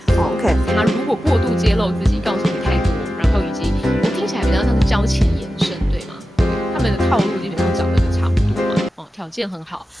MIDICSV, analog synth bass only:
0, 0, Header, 1, 2, 480
1, 0, Start_track
1, 0, Tempo, 789474
1, 49, Time_signature, 4, 2, 24, 8
1, 5403, End_track
2, 0, Start_track
2, 0, Title_t, "Analog synth bass"
2, 0, Program_c, 0, 38
2, 51, Note_on_c, 0, 41, 105
2, 136, Note_off_c, 0, 41, 0
2, 289, Note_on_c, 0, 36, 97
2, 374, Note_off_c, 0, 36, 0
2, 412, Note_on_c, 0, 41, 93
2, 494, Note_off_c, 0, 41, 0
2, 769, Note_on_c, 0, 41, 81
2, 855, Note_off_c, 0, 41, 0
2, 892, Note_on_c, 0, 41, 87
2, 1251, Note_on_c, 0, 44, 102
2, 1260, Note_off_c, 0, 41, 0
2, 1335, Note_off_c, 0, 44, 0
2, 1613, Note_on_c, 0, 36, 86
2, 1694, Note_off_c, 0, 36, 0
2, 1969, Note_on_c, 0, 36, 106
2, 2055, Note_off_c, 0, 36, 0
2, 2209, Note_on_c, 0, 31, 99
2, 2294, Note_off_c, 0, 31, 0
2, 2332, Note_on_c, 0, 36, 97
2, 2414, Note_off_c, 0, 36, 0
2, 2690, Note_on_c, 0, 36, 81
2, 2775, Note_off_c, 0, 36, 0
2, 2813, Note_on_c, 0, 36, 89
2, 3172, Note_on_c, 0, 40, 99
2, 3181, Note_off_c, 0, 36, 0
2, 3256, Note_off_c, 0, 40, 0
2, 3533, Note_on_c, 0, 31, 87
2, 3614, Note_off_c, 0, 31, 0
2, 3883, Note_on_c, 0, 41, 108
2, 3972, Note_off_c, 0, 41, 0
2, 4130, Note_on_c, 0, 36, 99
2, 4215, Note_off_c, 0, 36, 0
2, 4252, Note_on_c, 0, 41, 93
2, 4334, Note_off_c, 0, 41, 0
2, 4609, Note_on_c, 0, 41, 81
2, 4695, Note_off_c, 0, 41, 0
2, 4732, Note_on_c, 0, 41, 91
2, 5090, Note_on_c, 0, 44, 97
2, 5099, Note_off_c, 0, 41, 0
2, 5175, Note_off_c, 0, 44, 0
2, 5403, End_track
0, 0, End_of_file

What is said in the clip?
哦，OK。他如果过度揭露自己，告诉你太多，然后以及我听起来比较像是交浅延伸，对吗？对，他们的套路基本上长得都差不多嘛。哦，条件很好，